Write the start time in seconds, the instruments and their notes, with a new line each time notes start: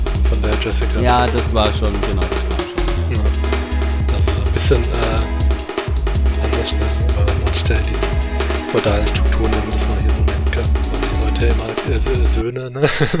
Already playing: sub bass F#1
0.06 snare
0.15 sub bass B1, kick, closed hi-hat
0.25 snare
0.34 closed hi-hat
0.44 snare
0.52 snare, closed hi-hat
0.71 sub bass B1, closed hi-hat
0.81 snare
0.90 open hi-hat
1.00 kick
1.09 sub bass D2, snare, closed hi-hat
1.19 snare, closed hi-hat
1.28 snare, closed hi-hat
1.38 snare, closed hi-hat
1.47 kick
1.57 snare, closed hi-hat
1.65 snare, closed hi-hat
1.75 kick
1.84 sub bass F#1, snare, closed hi-hat
1.94 snare
2.03 snare, closed hi-hat
2.13 kick
2.21 sub bass B1, snare, closed hi-hat
2.32 snare, closed hi-hat
2.36 snare, closed hi-hat
2.40 closed hi-hat
2.51 snare
2.59 snare, closed hi-hat
2.77 sub bass F#1, snare, closed hi-hat
2.88 snare, closed hi-hat
2.96 sub bass E2
3.07 closed hi-hat
3.15 sub bass C#2, string section B3 D#4 E4 G#4, kick, closed hi-hat
3.25 snare
3.34 closed hi-hat
3.44 snare
3.53 snare, closed hi-hat
3.71 sub bass C#2, closed hi-hat
3.82 snare
3.90 open hi-hat
4.00 kick
4.09 sub bass E2, snare, closed hi-hat
4.19 kick
4.28 snare, closed hi-hat
4.38 kick
4.46 snare, closed hi-hat
4.56 snare
4.65 string section B3 D#4 E4 G#4, kick, closed hi-hat
4.75 snare
4.84 sub bass G#1, closed hi-hat
4.94 snare
5.03 snare, closed hi-hat
5.13 kick
5.21 sub bass C#2, closed hi-hat
5.40 kick, closed hi-hat
5.51 snare
5.59 closed hi-hat
5.69 snare
5.78 snare, closed hi-hat
5.88 kick
5.96 sub bass G#1, closed hi-hat
6.07 snare
6.15 sub bass C#2, string section B3 D#4 E4 G#4, kick, closed hi-hat
6.26 snare
6.34 closed hi-hat
6.44 snare
6.53 snare, closed hi-hat
6.71 sub bass C#2, closed hi-hat
6.82 snare
6.90 open hi-hat
7.00 kick
7.09 sub bass E2, snare, closed hi-hat
7.19 kick
7.28 snare, closed hi-hat
7.38 kick
7.47 snare, closed hi-hat
7.57 snare
7.65 string section B3 D#4 E4 G#4, kick, closed hi-hat
7.75 snare
7.84 sub bass G#1, closed hi-hat
7.94 snare
8.03 snare, closed hi-hat
8.13 kick
8.21 sub bass C#2, closed hi-hat
8.40 snare, closed hi-hat
8.50 snare, closed hi-hat
8.55 snare, closed hi-hat
8.59 closed hi-hat
8.69 snare
8.78 snare, closed hi-hat
8.88 kick
8.96 sub bass G#1, string section B3 D#4 E4 G#4, closed hi-hat
9.07 snare
9.15 sub bass B1, string section A3 C#4 D4 F#4, kick, closed hi-hat
9.25 snare
9.34 closed hi-hat
9.44 snare
9.53 snare, closed hi-hat
9.71 sub bass B1, closed hi-hat
9.82 snare
9.90 open hi-hat
10.00 kick
10.09 sub bass D2, snare, closed hi-hat
10.19 kick
10.28 snare, closed hi-hat
10.38 kick
10.47 snare, closed hi-hat
10.57 snare
10.65 string section A3 C#4 D4 F#4, kick, closed hi-hat
10.75 snare
10.84 sub bass F#1, closed hi-hat
10.94 snare
11.03 snare, closed hi-hat
11.13 kick
11.21 sub bass B1, closed hi-hat
11.40 kick, closed hi-hat
11.50 snare
11.59 closed hi-hat
11.69 snare
11.78 snare, closed hi-hat
11.88 kick
11.96 sub bass F#1, closed hi-hat
12.06 snare
12.15 sub bass B1, string section A3 C#4 D4 F#4, kick, closed hi-hat
12.25 snare
12.34 closed hi-hat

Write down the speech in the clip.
Von der Jessica. ja, das war schon, genau, das kam schon. Ja, ja. Ja. Doch, doch. Also ein bisschen äh, anders, ne? Weil man sonst ja in diesen feudalen Strukturen, wenn man das mal hier so nennen kann, wollen die Leute immer äh, Sö- Söhne, ne?